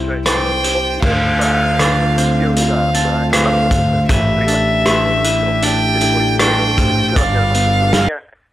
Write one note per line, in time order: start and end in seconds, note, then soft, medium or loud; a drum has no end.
0.00 0.98 C2 medium
0.00 1.02 C4 soft
0.00 1.02 E4 medium
0.00 0.63 G4 soft
0.00 0.25 C5 medium
0.00 0.26 C5 medium
0.26 1.02 C5 medium
0.26 0.64 D5 medium
0.26 0.99 G5 medium
0.26 cross-stick medium
0.26 closed hi-hat medium
0.64 1.02 G4 soft
0.64 1.02 C5 medium
0.64 closed hi-hat soft
1.02 4.05 D2 medium
1.02 2.94 D2 soft
1.02 4.07 D3 medium
1.02 7.13 A3 medium
1.02 4.07 C4 medium
1.02 4.07 D4 medium
1.02 4.07 F4 medium
1.02 1.80 C5 medium
1.02 2.52 F5 medium
1.02 kick medium
1.02 crash medium
1.41 2.54 A3 soft
1.41 closed hi-hat soft
1.79 3.70 D3 soft
1.79 2.18 D5 medium
1.79 cross-stick medium
1.79 closed hi-hat medium
2.17 2.92 C4 soft
2.17 2.94 C5 medium
2.17 closed hi-hat soft
2.55 3.31 A3 soft
2.55 3.29 F5 medium
2.55 closed hi-hat medium
2.94 4.09 C4 soft
2.94 3.32 A4 medium
2.94 closed hi-hat soft
3.33 4.09 A3 soft
3.33 4.09 C5 medium
3.33 4.06 F5 medium
3.33 cross-stick medium
3.33 closed hi-hat medium
3.71 4.09 D3 soft
3.71 kick medium
3.71 closed hi-hat medium
4.09 7.13 A1 medium
4.09 6.02 A2 soft
4.09 8.09 D4 medium
4.09 7.14 G4 medium
4.09 4.47 B4 medium
4.09 5.65 E5 medium
4.09 kick medium
4.09 closed hi-hat medium
4.48 5.61 D4 medium
4.48 5.24 A4 medium
4.48 closed hi-hat soft
4.86 6.77 A3 medium
4.86 cross-stick medium
4.86 closed hi-hat medium
5.24 6.00 E4 soft
5.24 5.63 B4 medium
5.24 closed hi-hat soft
5.62 6.38 D4 medium
5.62 6.38 A4 medium
5.62 6.40 G5 medium
5.62 closed hi-hat medium
6.01 7.16 E4 medium
6.01 closed hi-hat soft
6.39 7.16 D4 soft
6.39 6.78 A4 medium
6.39 7.19 G5 medium
6.39 cross-stick medium
6.39 closed hi-hat medium
6.78 7.16 A3 soft
6.78 7.16 C5 medium
6.78 kick medium
6.78 closed hi-hat soft
7.16 8.09 G1 medium
7.16 8.09 G2 soft
7.16 8.09 G3 medium
7.16 8.09 F4 medium
7.16 8.09 A4 medium
7.16 8.09 B4 medium
7.16 7.93 D5 medium
7.16 8.09 F5 medium
7.16 kick medium
7.16 closed hi-hat medium
7.54 8.09 B3 medium
7.54 closed hi-hat soft
7.93 8.09 G3 medium
7.93 8.09 F5 medium
7.93 snare medium
7.93 closed hi-hat medium